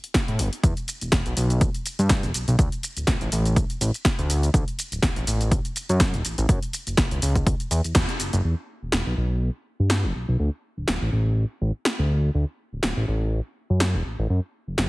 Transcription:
0.04 closed hi-hat
0.14 kick, snare, closed hi-hat
0.28 analog synth bass A2, closed hi-hat
0.39 analog synth bass F#1, open hi-hat
0.53 closed hi-hat
0.64 analog synth bass E2, kick, closed hi-hat, shaker
0.77 closed hi-hat, shaker
0.88 open hi-hat, shaker
1.01 analog synth bass E1, closed hi-hat, shaker
1.12 analog synth bass E1, kick, snare, closed hi-hat, shaker
1.26 analog synth bass B1, closed hi-hat, shaker
1.37 analog synth bass B1, open hi-hat, shaker
1.50 closed hi-hat, shaker
1.61 kick, closed hi-hat, shaker
1.74 closed hi-hat, shaker
1.86 open hi-hat, shaker
1.99 analog synth bass G2, closed hi-hat, shaker
2.09 kick, snare, closed hi-hat, shaker
2.23 analog synth bass E1, closed hi-hat, shaker
2.34 analog synth bass B1, open hi-hat, shaker
2.48 analog synth bass B1, closed hi-hat, shaker
2.59 analog synth bass D2, kick, closed hi-hat, shaker
2.72 closed hi-hat, shaker
2.83 open hi-hat, shaker
2.97 analog synth bass D1, closed hi-hat, shaker
3.07 analog synth bass D1, kick, snare, closed hi-hat, shaker
3.21 analog synth bass A1, closed hi-hat, shaker
3.32 analog synth bass A1, open hi-hat, shaker
3.46 closed hi-hat, shaker
3.56 kick, closed hi-hat, shaker
3.70 closed hi-hat, shaker
3.81 analog synth bass A1, open hi-hat, shaker
3.94 closed hi-hat, shaker
4.05 kick, snare, closed hi-hat, shaker
4.19 analog synth bass D2, closed hi-hat, shaker
4.30 open hi-hat, shaker
4.43 closed hi-hat, shaker
4.54 analog synth bass D2, kick, closed hi-hat, shaker
4.68 closed hi-hat, shaker
4.79 open hi-hat, shaker
4.92 analog synth bass D1, closed hi-hat, shaker
5.02 analog synth bass D1, kick, snare, closed hi-hat, shaker
5.16 analog synth bass A1, closed hi-hat, shaker
5.27 analog synth bass A1, open hi-hat, shaker
5.41 closed hi-hat, shaker
5.51 kick, closed hi-hat, shaker
5.65 closed hi-hat, shaker
5.76 open hi-hat, shaker
5.89 analog synth bass F#2, closed hi-hat, shaker
6.00 kick, snare, closed hi-hat, shaker
6.14 analog synth bass D1, closed hi-hat, shaker
6.25 analog synth bass A1, open hi-hat, shaker
6.38 analog synth bass A1, closed hi-hat, shaker
6.49 analog synth bass F#2, kick, closed hi-hat, shaker
6.63 closed hi-hat, shaker
6.73 open hi-hat, shaker
6.87 analog synth bass F#1, closed hi-hat, shaker
6.97 analog synth bass F#1, kick, snare, closed hi-hat, shaker
7.11 analog synth bass C#2, closed hi-hat, shaker
7.22 analog synth bass C#2, open hi-hat, shaker
7.36 kick, closed hi-hat, shaker
7.47 kick, closed hi-hat, shaker
7.60 closed hi-hat, shaker
7.71 analog synth bass E2, open hi-hat, shaker
7.84 analog synth bass E2, closed hi-hat, shaker
7.95 analog synth bass E2, kick, snare, closed hi-hat, shaker
8.09 closed hi-hat, shaker
8.20 analog synth bass F#1, open hi-hat, shaker
8.33 analog synth bass F#1, closed hi-hat, shaker
8.44 analog synth bass E2
8.82 analog synth bass E1
8.92 analog synth bass E1, snare
9.06 analog synth bass B1
9.17 analog synth bass B1
9.80 analog synth bass G2
9.90 snare
10.04 analog synth bass E1
10.15 analog synth bass B1
10.28 analog synth bass B1
10.39 analog synth bass D2
10.77 analog synth bass D1
10.88 analog synth bass D1, snare
11.01 analog synth bass A1
11.12 analog synth bass A1
11.61 analog synth bass A1
11.85 snare
11.99 analog synth bass D2
12.35 analog synth bass D2
12.72 analog synth bass D1
12.83 analog synth bass D1, snare
12.97 analog synth bass A1
13.08 analog synth bass A1
13.70 analog synth bass F#2
13.80 snare
13.94 analog synth bass D1
14.06 analog synth bass A1
14.19 analog synth bass A1
14.30 analog synth bass F#2
14.67 analog synth bass F#1
14.78 analog synth bass F#1, snare

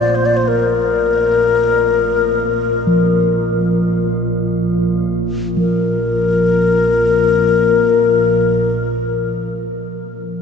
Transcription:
Already playing: synth drone A#1 A#2, singing bowl A#3
0.00 xiao D5
0.15 xiao C5
0.26 xiao D5
0.37 xiao C5
0.48 xiao A#4
2.87 singing bowl F3
5.57 synth drone A#1 A#2, singing bowl F3, xiao A#4

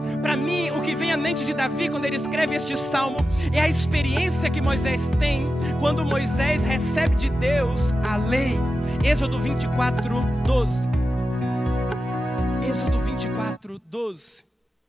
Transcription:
Already playing: tine electric piano D3 A3 D4, analog synth pad A3 D4 F#4 D5
0.03 tine electric piano A3
0.28 tine electric piano F#4
0.53 tine electric piano A4
0.77 tine electric piano F#4
1.02 tine electric piano D4
1.26 tine electric piano A3
1.51 tine electric piano D5
1.75 tine electric piano D4
1.99 tine electric piano A3
2.24 tine electric piano F#4 A5
2.48 tine electric piano A4 F#5
2.73 tine electric piano F#4 D5
2.98 tine electric piano D4
3.18 tine electric piano E2, steel-string acoustic guitar E3, analog synth pad G#3 E4 B4, kick, floor tom
3.46 tine electric piano B2
3.67 tine electric piano E3, steel-string acoustic guitar B3
3.91 tine electric piano B2, floor tom
4.16 tine electric piano G#3, steel-string acoustic guitar F#4, cross-stick
4.42 tine electric piano B3
4.64 tine electric piano G#3, steel-string acoustic guitar E4, floor tom
4.90 tine electric piano E3
5.13 tine electric piano B2, steel-string acoustic guitar G#3, kick, floor tom
5.39 tine electric piano B4
5.61 tine electric piano E3, steel-string acoustic guitar F#4
5.86 tine electric piano B2
6.10 tine electric piano G#3, steel-string acoustic guitar B3, cross-stick
6.34 tine electric piano B3, floor tom
6.58 tine electric piano G#3, steel-string acoustic guitar E4, floor tom
6.83 tine electric piano E3
7.06 tine electric piano B1, steel-string acoustic guitar E3, kick, floor tom
7.31 tine electric piano B2
7.55 tine electric piano E3, steel-string acoustic guitar B3
7.79 tine electric piano B2, floor tom
8.04 tine electric piano G#3, steel-string acoustic guitar F#4, cross-stick
8.27 tine electric piano B3
8.52 tine electric piano G#3, steel-string acoustic guitar E4, floor tom
8.77 tine electric piano E3
9.00 tine electric piano B2, steel-string acoustic guitar G#3, kick, floor tom
9.25 tine electric piano B4
9.48 tine electric piano E3 E5, steel-string acoustic guitar F#4
9.73 tine electric piano B2 F#5
9.97 tine electric piano G#3 G#5, steel-string acoustic guitar B3, cross-stick
10.22 tine electric piano B3, floor tom
10.45 steel-string acoustic guitar B2, tine electric piano B2, analog synth pad B3 D#4 F#4 C#5, kick, floor tom
10.70 tine electric piano F#3
10.93 steel-string acoustic guitar B2, tine electric piano D#4, floor tom
11.18 tine electric piano F#3
11.41 steel-string acoustic guitar B3, tine electric piano F#4
11.66 tine electric piano B4, floor tom
11.89 tine electric piano F#4, steel-string acoustic guitar F#4, cross-stick
12.14 tine electric piano D#4
12.38 tine electric piano F#3, steel-string acoustic guitar C#4, floor tom
12.62 tine electric piano C#5
12.87 steel-string acoustic guitar F#3, tine electric piano D#4, kick, floor tom
13.12 tine electric piano F#3
13.35 tine electric piano F#4, steel-string acoustic guitar F#4

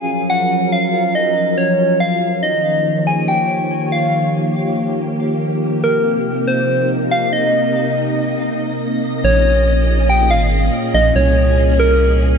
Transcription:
Already playing: string machine F3 F#3 C#4 G#4 A#4, soft synth lead G#5
0.30 soft synth lead F#5
0.72 soft synth lead F5
1.15 soft synth lead D#5
1.58 soft synth lead C#5
2.00 soft synth lead F5
2.43 string machine D#3, soft synth lead D#5
2.61 string machine C#5
2.67 string machine A#3
2.75 string machine G4
3.07 soft synth lead G#5
3.28 soft synth lead G5
3.92 soft synth lead F5
5.83 string machine C3, soft synth lead A#4
6.09 string machine D#4
6.47 soft synth lead C5
6.65 string machine D#5
7.11 soft synth lead F5
7.33 soft synth lead D#5
9.24 analog synth bass A#1, string machine A#2, soft synth lead C#5
9.54 string machine C#4
9.74 string machine G#4
10.10 soft synth lead G5
10.30 analog synth bass G#1, soft synth lead F5
10.94 analog synth bass A#1, soft synth lead D#5
11.15 analog synth bass C2, soft synth lead C#5
11.80 soft synth lead A#4

